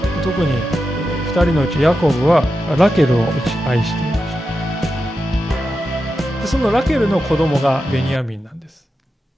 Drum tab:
CC |----------------|x---------------|----------------|
HH |x---x---x---x---|----x---x---x---|x---x---x---x---|
SD |----o-------o---|---oo-------o---|----o-------o---|
BD |o-------o-----o-|--------o------o|o-----o-o-------|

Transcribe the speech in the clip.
特に二人のうちヤコブはラケルを愛していました。で、そのラケルの子供がベニヤミンなんです。